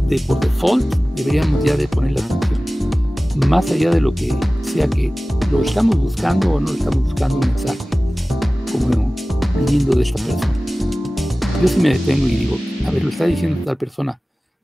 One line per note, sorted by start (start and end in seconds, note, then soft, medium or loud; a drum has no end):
0.00 0.18 F2 loud
0.17 0.26 F1 medium
0.17 open hi-hat loud
0.17 tambourine medium
0.17 shaker medium
0.29 0.38 C2 loud
0.29 0.77 A3 medium
0.29 0.77 C4 medium
0.29 0.77 E4 medium
0.29 0.77 G4 loud
0.29 closed hi-hat soft
0.29 tambourine medium
0.29 high conga medium
0.29 shaker soft
0.42 0.51 C2 medium
0.42 kick loud
0.42 snare loud
0.42 closed hi-hat medium
0.42 shaker soft
0.67 snare soft
0.67 open hi-hat loud
0.67 tambourine medium
0.67 shaker medium
0.79 0.88 C2 loud
0.79 1.27 A3 medium
0.79 1.27 C4 medium
0.79 1.27 D#4 medium
0.79 1.27 G4 medium
0.79 tambourine medium
0.79 shaker soft
0.92 1.01 F2 medium
0.92 kick loud
0.92 closed hi-hat medium
0.92 tambourine soft
0.92 shaker soft
1.05 high conga medium
1.17 open hi-hat loud
1.17 tambourine medium
1.17 shaker medium
1.29 1.61 F2 medium
1.29 1.39 A3 medium
1.29 1.39 C4 medium
1.29 1.40 D#4 medium
1.29 1.40 G4 loud
1.29 kick medium
1.29 closed hi-hat medium
1.29 shaker soft
1.42 kick loud
1.42 snare loud
1.42 closed hi-hat medium
1.42 tambourine soft
1.42 shaker soft
1.54 1.65 A3 medium
1.54 1.65 C4 medium
1.54 1.66 D#4 medium
1.54 1.66 A4 loud
1.67 1.84 A#1 medium
1.67 open hi-hat loud
1.67 tambourine medium
1.67 high conga medium
1.67 low conga medium
1.67 shaker medium
1.80 closed hi-hat soft
1.80 tambourine soft
1.80 shaker soft
1.92 2.19 A#1 loud
1.92 2.08 A3 medium
1.92 2.08 C4 medium
1.92 2.09 D4 medium
1.92 2.09 F4 medium
1.92 kick loud
1.92 closed hi-hat medium
1.92 shaker soft
2.17 2.26 A#2 medium
2.17 open hi-hat loud
2.17 tambourine medium
2.17 shaker medium
2.30 2.38 F2 loud
2.30 2.77 A3 medium
2.30 2.77 C4 medium
2.30 2.77 D4 medium
2.30 2.77 F4 loud
2.30 closed hi-hat soft
2.30 tambourine soft
2.30 high conga medium
2.30 shaker soft
2.42 2.51 F2 medium
2.42 kick loud
2.42 snare loud
2.42 closed hi-hat medium
2.42 shaker soft
2.55 closed hi-hat soft
2.67 muted fingered electric bass stroke soft
2.67 open hi-hat loud
2.67 tambourine medium
2.67 shaker medium
2.80 2.88 F1 medium
2.80 3.15 G3 medium
2.80 3.15 A#3 medium
2.80 3.15 D4 medium
2.80 3.15 F4 medium
2.80 tambourine soft
2.80 shaker soft
2.92 kick loud
2.92 closed hi-hat medium
2.92 tambourine soft
2.92 shaker soft
3.05 high conga medium
3.16 3.26 D#2 loud
3.16 3.27 G3 medium
3.16 3.27 A#3 medium
3.16 3.27 D4 medium
3.16 3.28 G4 medium
3.16 kick medium
3.16 open hi-hat loud
3.16 tambourine medium
3.16 shaker medium
3.30 3.38 A#1 medium
3.30 closed hi-hat soft
3.30 tambourine medium
3.30 low conga medium
3.30 shaker soft
3.42 kick loud
3.42 snare loud
3.42 closed hi-hat medium
3.42 shaker soft
3.54 3.64 G3 medium
3.54 3.64 A#3 medium
3.54 3.64 D4 medium
3.54 3.64 G4 loud
3.66 3.77 G3 medium
3.66 3.77 A#3 medium
3.66 3.77 D4 medium
3.66 3.78 F4 medium
3.66 open hi-hat loud
3.66 tambourine medium
3.66 high conga medium
3.66 shaker medium
3.80 closed hi-hat soft
3.80 tambourine soft
3.80 low conga medium
3.80 shaker soft
3.92 4.19 F2 loud
3.92 4.08 A3 medium
3.92 4.09 C4 medium
3.92 4.09 E4 medium
3.92 4.09 G4 medium
3.92 kick loud
3.92 closed hi-hat medium
3.92 tambourine soft
3.92 shaker soft
4.17 4.26 F1 medium
4.17 open hi-hat loud
4.17 tambourine medium
4.17 shaker medium
4.30 4.38 C2 loud
4.30 4.77 A3 medium
4.30 4.77 C4 medium
4.30 4.77 E4 medium
4.30 4.77 G4 loud
4.30 closed hi-hat soft
4.30 tambourine soft
4.30 high conga medium
4.30 shaker soft
4.42 4.51 C2 medium
4.42 kick loud
4.42 snare loud
4.42 closed hi-hat medium
4.42 shaker soft
4.67 snare soft
4.67 open hi-hat loud
4.67 tambourine medium
4.67 shaker medium
4.79 4.88 C2 medium
4.79 5.27 A3 medium
4.79 5.27 C4 medium
4.79 5.27 D#4 medium
4.79 5.27 G4 medium
4.79 tambourine soft
4.79 shaker soft
4.92 5.01 F2 medium
4.92 kick loud
4.92 closed hi-hat medium
4.92 tambourine soft
4.92 shaker soft
5.05 high conga medium
5.17 open hi-hat loud
5.17 tambourine medium
5.17 shaker medium
5.29 5.60 F2 medium
5.29 5.40 A3 medium
5.29 5.40 C4 medium
5.29 5.40 D#4 medium
5.29 5.40 G4 loud
5.29 kick medium
5.29 closed hi-hat medium
5.29 tambourine soft
5.29 shaker soft
5.42 kick loud
5.42 snare loud
5.42 closed hi-hat medium
5.42 tambourine soft
5.42 shaker soft
5.54 5.65 A3 medium
5.54 5.65 C4 medium
5.54 5.66 D#4 medium
5.54 5.66 A4 loud
5.66 5.84 A#1 medium
5.66 open hi-hat loud
5.66 tambourine medium
5.66 high conga medium
5.66 low conga medium
5.66 shaker medium
5.80 closed hi-hat soft
5.80 tambourine medium
5.80 shaker soft
5.91 6.19 A#1 loud
5.91 6.08 A3 medium
5.91 6.08 C4 medium
5.91 6.08 D4 medium
5.91 6.09 F4 medium
5.91 kick loud
5.91 closed hi-hat medium
5.91 shaker soft
6.17 6.26 A#2 medium
6.17 open hi-hat loud
6.17 tambourine medium
6.17 shaker medium
6.29 6.38 F2 loud
6.29 6.77 A3 medium
6.29 6.77 C4 medium
6.29 6.77 D4 medium
6.29 6.77 F4 loud
6.29 closed hi-hat soft
6.29 tambourine medium
6.29 high conga medium
6.29 shaker soft
6.42 6.51 F2 medium
6.42 kick loud
6.42 snare loud
6.42 closed hi-hat medium
6.42 tambourine soft
6.42 shaker soft
6.66 muted fingered electric bass stroke soft
6.66 open hi-hat loud
6.66 tambourine medium
6.66 shaker medium
6.79 6.88 F1 loud
6.79 7.27 G3 medium
6.79 7.27 A#3 medium
6.79 7.27 D4 medium
6.79 7.27 F4 medium
6.79 tambourine medium
6.79 shaker soft
6.92 kick loud
6.92 closed hi-hat medium
6.92 shaker soft
7.04 7.13 D#2 loud
7.04 high conga medium
7.17 7.48 C3 medium
7.17 kick medium
7.17 open hi-hat loud
7.17 tambourine medium
7.17 shaker medium
7.30 7.40 G3 medium
7.30 7.40 A#3 medium
7.30 7.40 D4 medium
7.30 7.40 F4 loud
7.30 closed hi-hat medium
7.30 tambourine medium
7.30 low conga medium
7.30 shaker soft
7.42 kick loud
7.42 snare loud
7.42 closed hi-hat medium
7.42 tambourine soft
7.42 shaker soft
7.55 7.71 G3 medium
7.55 7.71 A#3 medium
7.55 7.71 D4 medium
7.55 7.71 G4 loud
7.67 open hi-hat loud
7.67 tambourine medium
7.67 high conga medium
7.67 shaker medium
7.79 closed hi-hat medium
7.79 tambourine medium
7.79 low conga medium
7.79 shaker soft
7.92 8.19 F2 loud
7.92 8.09 A3 medium
7.92 8.09 C4 medium
7.92 8.09 E4 medium
7.92 8.09 G4 medium
7.92 kick loud
7.92 closed hi-hat medium
7.92 tambourine soft
7.92 shaker soft
8.17 8.26 F1 medium
8.17 open hi-hat loud
8.17 tambourine medium
8.17 shaker medium
8.29 8.38 C2 loud
8.29 8.77 A3 medium
8.29 8.77 C4 medium
8.29 8.77 E4 medium
8.29 8.77 G4 loud
8.29 closed hi-hat soft
8.29 tambourine soft
8.29 high conga medium
8.29 shaker soft
8.42 kick loud
8.42 snare loud
8.42 closed hi-hat medium
8.42 shaker soft
8.67 snare soft
8.67 open hi-hat loud
8.67 tambourine loud
8.67 shaker medium
8.79 8.88 C2 loud
8.79 9.27 A3 medium
8.79 9.27 C4 medium
8.79 9.27 D#4 medium
8.79 9.27 G4 medium
8.79 tambourine medium
8.79 shaker soft
8.92 9.01 F2 medium
8.92 kick loud
8.92 closed hi-hat medium
8.92 shaker soft
9.05 high conga medium
9.17 open hi-hat loud
9.17 tambourine loud
9.17 shaker medium
9.29 9.61 F2 medium
9.29 9.40 A3 medium
9.29 9.40 C4 medium
9.29 9.40 D#4 medium
9.29 9.40 G4 loud
9.29 kick medium
9.29 closed hi-hat medium
9.29 tambourine medium
9.29 shaker soft
9.42 kick loud
9.42 snare loud
9.42 closed hi-hat medium
9.42 tambourine soft
9.42 shaker soft
9.54 9.66 A3 medium
9.54 9.66 C4 medium
9.54 9.66 D#4 medium
9.54 9.66 A4 loud
9.67 9.84 A#1 medium
9.67 open hi-hat loud
9.67 tambourine loud
9.67 high conga loud
9.67 low conga medium
9.67 shaker medium
9.80 closed hi-hat medium
9.80 tambourine medium
9.80 shaker soft
9.91 10.19 A#1 loud
9.91 10.08 A3 medium
9.91 10.08 C4 medium
9.91 10.08 D4 medium
9.91 10.09 F4 medium
9.91 kick loud
9.91 closed hi-hat medium
9.91 shaker soft
10.16 10.26 A#2 medium
10.16 open hi-hat loud
10.16 tambourine loud
10.16 shaker medium
10.29 10.38 F2 loud
10.29 10.76 A3 medium
10.29 10.77 C4 medium
10.29 10.77 D4 medium
10.29 10.77 F4 loud
10.29 closed hi-hat soft
10.29 tambourine soft
10.29 high conga medium
10.29 shaker soft
10.42 kick loud
10.42 snare loud
10.42 closed hi-hat medium
10.42 shaker soft
10.55 closed hi-hat soft
10.67 muted fingered electric bass stroke soft
10.67 open hi-hat medium
10.67 tambourine medium
10.67 shaker medium
10.79 10.88 F1 loud
10.79 11.14 G3 medium
10.79 11.14 A#3 medium
10.79 11.15 D4 medium
10.79 11.15 F4 medium
10.79 closed hi-hat soft
10.79 tambourine medium
10.79 shaker soft
10.92 closed hi-hat medium
10.92 tambourine soft
10.92 shaker soft
11.05 closed hi-hat soft
11.05 high conga medium
11.16 11.26 D#2 medium
11.16 11.27 G3 medium
11.16 11.27 A#3 medium
11.16 11.27 D4 medium
11.16 11.28 G4 medium
11.16 open hi-hat loud
11.16 tambourine medium
11.16 shaker medium
11.30 11.38 A#1 loud
11.30 closed hi-hat medium
11.30 tambourine medium
11.30 low conga medium
11.30 shaker soft
11.42 11.73 A#1 medium
11.42 snare loud
11.42 closed hi-hat medium
11.42 tambourine soft
11.42 shaker soft
11.54 11.64 G3 loud
11.54 11.64 A#3 medium
11.54 11.64 D4 medium
11.54 11.64 G4 loud
11.54 snare soft
11.54 closed hi-hat soft
11.66 11.77 G3 medium
11.66 11.77 A#3 medium
11.66 11.77 D4 medium
11.66 11.78 F4 medium
11.66 open hi-hat loud
11.66 tambourine medium
11.66 high conga medium
11.66 shaker medium
11.79 closed hi-hat medium
11.79 tambourine medium
11.79 low conga medium
11.79 shaker soft
11.91 12.19 F2 medium
11.91 12.08 G3 medium
11.91 12.08 A3 medium
11.91 12.08 C4 medium
11.91 12.08 E4 medium
11.91 downlifter medium
12.17 12.26 F1 medium
12.17 12.34 F4 medium
12.29 12.38 C2 medium
12.29 12.77 G3 medium
12.29 12.77 A3 medium
12.29 12.77 C4 medium
12.29 12.77 E4 medium
12.42 12.51 C2 medium
12.79 12.88 C2 medium
12.79 13.27 G3 medium
12.79 13.27 A3 medium
12.79 13.27 C4 medium
12.79 13.27 D#4 medium
12.92 13.01 F2 medium
13.17 13.55 D4 medium
13.30 13.61 F2 medium
13.30 13.40 G3 medium
13.30 13.40 A3 medium
13.30 13.40 C4 medium
13.30 13.40 D#4 medium
13.55 13.66 G3 medium
13.55 13.66 A3 medium
13.55 13.66 C4 medium
13.55 13.66 F4 medium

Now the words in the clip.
por default deberíamos ya de ponerle atención, más allá de lo que sea que lo estamos buscando o no lo estamos buscando un mensaje, como viniendo de esta persona. Yo sí me detengo y digo, a ver, lo está diciendo tal persona,